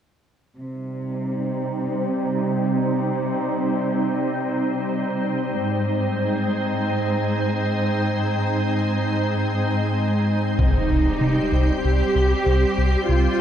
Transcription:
0.58 cello section C3, ambient pad G3 C4 D#4 C5
5.58 cello section G#2, ambient pad G#3 C4 D#4 C5
10.58 analog synth bass C2, ambient pad G3 C4 G4 C5, cello section D#4, impact
10.90 analog synth bass C2
11.21 analog synth bass C3
11.52 analog synth bass C2
11.84 analog synth bass C2, cello section G4
12.15 analog synth bass C2
12.46 analog synth bass C2
12.78 analog synth bass C2
13.09 analog synth bass C2, cello section F4

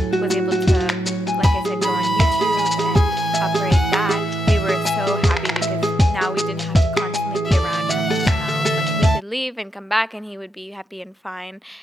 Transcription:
Already playing: ambient pad A2 F#3, ukulele A4
0.13 ukulele F#4, open hi-hat
0.30 ukulele F#4, shaker
0.51 ukulele F#4, open hi-hat, shaker
0.55 open hi-hat
0.62 open hi-hat
0.67 ukulele F#4, kick, open hi-hat, shaker
0.75 open hi-hat
0.81 open hi-hat
0.89 finger snap, open hi-hat, shaker
1.06 ukulele C#5, shaker
1.27 ukulele G#5, open hi-hat, shaker
1.43 ambient pad E3, ukulele G#5, violin B5, kick, open hi-hat, shaker
1.65 ukulele G#4, open hi-hat, shaker
1.81 ukulele G#4, violin B5, shaker
2.03 open hi-hat, shaker
2.19 ukulele E5, finger snap, kick, open hi-hat, shaker
2.41 ukulele G#4, open hi-hat, shaker
2.53 shaker
2.57 ukulele G#5, shaker
2.65 shaker
2.71 shaker
2.79 ukulele G#4, open hi-hat, shaker
2.95 ukulele G#4, violin G#5, kick, shaker
3.17 open hi-hat, shaker
3.33 ukulele E5, shaker
3.54 ukulele G#4, open hi-hat, shaker
3.71 violin F#5, ukulele G#5, kick, open hi-hat, shaker
3.92 ukulele G#4, finger snap, open hi-hat, shaker
4.09 ukulele G#4, violin E5, shaker
4.32 shaker
4.47 ukulele E5, kick, open hi-hat, shaker
4.68 ukulele G#4, open hi-hat, shaker
4.85 ukulele G#5, shaker
5.07 ukulele G#4, open hi-hat, shaker
5.23 ukulele G#4, finger snap, kick, open hi-hat, shaker
5.31 finger snap
5.37 finger snap
5.45 finger snap, open hi-hat, shaker
5.49 finger snap
5.56 finger snap
5.61 ukulele E5, shaker
5.83 ukulele G#4, open hi-hat, shaker
5.99 ukulele G#5, kick, open hi-hat, shaker
6.21 ukulele G#4, open hi-hat, shaker
6.37 ukulele G#4, shaker
6.59 open hi-hat, shaker
6.75 ukulele E5, kick, open hi-hat, shaker
6.96 ukulele G#4, finger snap, open hi-hat, shaker
7.14 ukulele G#5, shaker
7.35 ukulele G#4, shaker
7.45 violin E5
7.50 ambient pad A2 D3 E3 A3, ukulele A4, violin D5, kick, open hi-hat, shaker
7.73 open hi-hat, shaker
7.89 ukulele E5, violin F#5, shaker
8.10 ukulele A4, open hi-hat, shaker
8.14 shaker
8.19 shaker
8.22 shaker
8.25 ukulele A5, finger snap, kick, open hi-hat, shaker
8.28 violin E5, shaker
8.48 ukulele A4, open hi-hat, shaker
8.65 ukulele A4, shaker
8.87 open hi-hat, shaker
9.02 ukulele E5, violin A5, kick, open hi-hat, shaker

